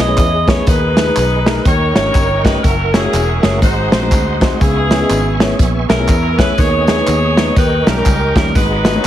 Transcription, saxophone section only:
0.00 0.64 E4 medium
0.00 0.64 G#4 medium
0.00 0.16 D#5 loud
0.17 0.46 D#5 loud
0.48 0.67 C#5 loud
0.68 1.62 D#4 medium
0.68 1.62 G#4 medium
0.68 1.66 B4 loud
1.66 1.95 G4 medium
1.66 1.95 A#4 medium
1.66 1.94 C#5 loud
1.96 2.60 G4 medium
1.96 2.61 A#4 medium
1.96 2.42 C#5 loud
2.45 2.64 B4 loud
2.64 2.93 C#4 medium
2.64 2.93 E4 medium
2.64 2.94 A#4 loud
2.94 3.59 C#4 medium
2.94 3.59 E4 medium
2.94 3.42 G#4 loud
3.43 3.61 G#4 medium
3.62 3.91 D#4 medium
3.62 3.91 F#4 medium
3.62 3.91 C5 medium
3.92 4.57 D#4 medium
3.92 4.57 F#4 medium
3.92 4.38 C5 medium
4.61 5.56 B3 medium
4.61 5.56 E4 medium
4.61 5.55 G#4 loud
5.89 6.54 E4 medium
5.89 6.35 A#4 loud
6.39 6.58 B4 loud
6.59 6.87 G#4 medium
6.59 6.87 C#5 loud
6.88 7.53 G#4 medium
6.88 7.53 C#5 loud
7.58 7.86 G4 medium
7.58 7.87 B4 loud
7.87 8.51 C#4 medium
7.87 8.51 G4 medium
7.87 8.36 A#4 loud
8.37 8.54 A#4 loud
8.56 9.07 D#4 medium
8.56 9.07 F#4 medium
8.56 9.07 B4 loud

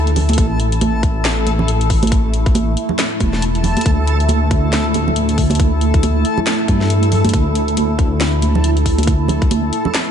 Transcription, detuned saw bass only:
0.00 0.37 D2 loud
0.38 2.45 A1 loud
2.46 2.76 A1 medium
3.20 3.75 E1 loud
3.86 5.92 D2 loud
5.94 6.24 D2 medium
6.68 7.32 G2 loud
7.33 9.40 D2 loud
9.42 9.71 D2 medium

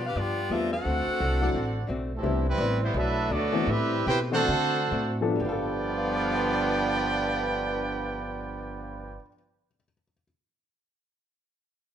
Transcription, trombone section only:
0.73 1.85 A3 medium
0.73 1.85 C4 medium
0.73 1.85 F#4 medium
2.12 2.44 C3 medium
2.12 2.44 E3 medium
2.12 2.44 A3 medium
2.47 2.79 E3 medium
2.47 2.79 G3 medium
2.47 2.79 C4 medium
2.82 2.94 E3 medium
2.82 2.94 G3 medium
2.82 2.94 C4 medium
2.94 3.30 F#3 medium
2.94 3.31 A3 medium
2.94 3.31 E4 medium
3.32 3.69 F#3 medium
3.32 3.69 A3 medium
3.32 3.69 D4 medium
3.70 4.09 G3 medium
3.70 4.06 C4 loud
3.70 4.07 E4 loud
4.08 4.19 C4 medium
4.08 4.20 E4 medium
4.08 4.19 G4 medium
4.33 5.18 A3 medium
4.33 5.19 C4 medium
4.33 5.18 F#4 medium
5.40 9.18 G2 loud
5.40 9.17 D3 loud
5.40 9.17 F3 loud
5.40 9.17 B3 loud

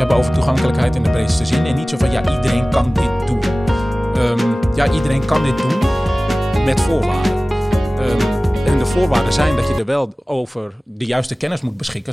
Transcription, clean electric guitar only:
0.00 0.54 D#5 medium
2.28 2.73 D#5 medium
2.74 2.80 C#5 medium
2.98 3.22 A#4 medium
3.22 3.66 G#4 medium
3.69 5.31 A#4 medium
5.36 5.59 C5 medium
5.60 5.81 C5 medium
5.84 6.08 C#5 loud
6.09 6.56 C#5 medium
6.56 6.78 G#4 medium
6.79 6.85 G#4 medium
7.03 7.46 F#4 medium
7.51 8.89 G#4 medium
9.17 9.41 A#4 medium
9.41 9.78 C#5 medium

